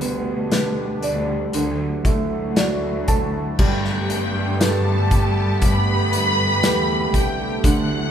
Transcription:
Already playing: cello section D2, analog synth pad B2 D3 G3 D4 G4, grand piano D3
0.01 grand piano B3, closed hi-hat
0.52 grand piano B4, snare, closed hi-hat
1.03 cello section D2, grand piano D5, closed hi-hat
1.53 cello section D2, grand piano D3, analog synth pad F#3 A3 E4 F#4, closed hi-hat
2.05 cello section D2, grand piano A3, kick, closed hi-hat
2.56 grand piano F#4 D5, snare, closed hi-hat
3.08 grand piano A4 A5, kick, closed hi-hat
3.59 cello section G2, analog synth pad D3 G3 A3 B3 G4, grand piano G3, violin section G4 G5, kick, crash
3.85 snare
4.10 closed hi-hat
4.60 grand piano G4 A4 B4, violin section A4 A5, snare, closed hi-hat
5.11 kick, closed hi-hat
5.62 cello section G2, violin section B4 B5, kick, closed hi-hat
6.13 closed hi-hat
6.63 cello section E2, grand piano G4 A4 B4, snare, closed hi-hat
7.14 cello section C2, violin section G4 G5, kick, closed hi-hat
7.64 cello section D2, grand piano D3, analog synth pad F#3 E4 F#4, violin section F#5 F#6, kick, closed hi-hat

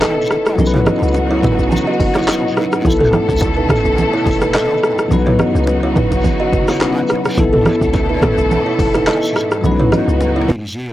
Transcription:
Already playing: string section B2 E3 A3 E4 A4, tine electric piano B3 E4 A4, impact
0.02 kalimba A4 D#5, cross-stick, clap, high bongo, shaker
0.31 cross-stick, shaker
0.46 cross-stick, shaker
0.56 log drum bass B1, string section C#3 F#3 B3 D#4 F#4, tine electric piano F#3 B3 C#4 D#4, low conga, shaker
0.61 tine electric piano A#4
0.67 tine electric piano B4
0.74 kalimba E4 C#5, mid tom
0.86 kalimba F#4 D#5, cross-stick, low bongo, low conga, shaker
1.02 log drum bass C#2, shaker
1.15 high bongo, shaker
1.31 kalimba E4 C#5
1.42 kalimba D#4 B4, kick, mid tom, low bongo, shaker
1.59 log drum bass B1, shaker
1.72 low conga, shaker
1.87 kalimba F#4 D#5
2.00 log drum bass F#1, tine electric piano F#5, kick, open hi-hat, high bongo, shaker
2.15 kalimba E4 C#5, cross-stick, low bongo, shaker
2.28 tine electric piano D#5, cross-stick, clap, high bongo, shaker
2.57 kalimba D#4 B4, cross-stick, shaker
2.72 cross-stick, shaker
2.82 log drum bass B1, string section B2 E3 A3 E4 A4, tine electric piano B3 E4, kick, low conga, shaker
2.87 tine electric piano A4
3.00 kalimba C#4 A4, mid tom
3.13 kalimba E4 C#5, cross-stick, low bongo, low conga, shaker
3.29 log drum bass C#2, kick, shaker
3.41 kick, high bongo, shaker
3.57 kalimba D#4 B4
3.69 kalimba C#4 A4, kick, cross-stick, mid tom, low bongo, shaker
3.85 log drum bass B1, shaker
3.98 low conga, shaker
4.13 kalimba E4 C#5
4.26 log drum bass E1, kick, open hi-hat, high bongo, shaker
4.41 kalimba D#4 B4, cross-stick, low bongo, shaker
4.54 kalimba A4 D#5, cross-stick, clap, high bongo, shaker
4.83 cross-stick, shaker
4.98 cross-stick, shaker
5.08 log drum bass B1, string section C#3 F#3 B3 D#4 F#4, tine electric piano F#3 B3 C#4 D#4, low conga, shaker
5.13 tine electric piano B4
5.27 kalimba E4 C#5, mid tom
5.39 kalimba F#4 D#5, cross-stick, low bongo, low conga, shaker
5.55 log drum bass C#2, shaker
5.67 high bongo, shaker
5.83 kalimba E4 C#5
5.95 kalimba D#4 B4, kick, mid tom, low bongo, shaker
6.12 log drum bass B1, high bongo, shaker
6.24 kick, low conga, shaker
6.40 kalimba F#4 D#5
6.52 log drum bass F#1, kick, high bongo, shaker
6.67 kalimba E4 C#5, cross-stick, low bongo, shaker
6.80 tine electric piano F#3 B3 C#4 D#4 B4, cross-stick, clap, high bongo, shaker
7.09 kalimba D#4 B4, cross-stick, shaker
7.25 cross-stick, shaker
7.35 log drum bass B1, string section B2 E3 A3 E4 A4, tine electric piano B3 E4, kick, low conga, shaker
7.40 tine electric piano A4
7.53 kalimba C#4 A4, mid tom
7.65 kalimba E4 C#5, cross-stick, low bongo, low conga, shaker
7.81 log drum bass C#2, kick, shaker
7.94 kick, high bongo, shaker
8.09 kalimba D#4 B4
8.22 kalimba C#4 A4, kick, cross-stick, mid tom, low bongo, shaker
8.38 log drum bass B1, shaker
8.51 low conga, shaker
8.66 kalimba E4 C#5
8.79 log drum bass E1, kick, open hi-hat, high bongo, shaker
8.94 kalimba D#4 B4, cross-stick, low bongo, shaker
9.07 kalimba A4 D#5, cross-stick, clap, high bongo, shaker
9.36 cross-stick, shaker
9.51 cross-stick, shaker
9.61 log drum bass B1, string section C#3 F#3 B3 D#4 F#4, tine electric piano F#3 B3 C#4 D4, shaker
9.65 tine electric piano B4, low conga
9.71 tine electric piano D#4
9.80 kalimba E4 C#5, mid tom
9.92 kalimba F#4 D#5, cross-stick, low bongo, low conga, shaker
10.08 log drum bass C#2, shaker
10.20 high bongo, shaker
10.36 kalimba E4 C#5
10.48 kalimba D#4 B4, kick, mid tom, shaker

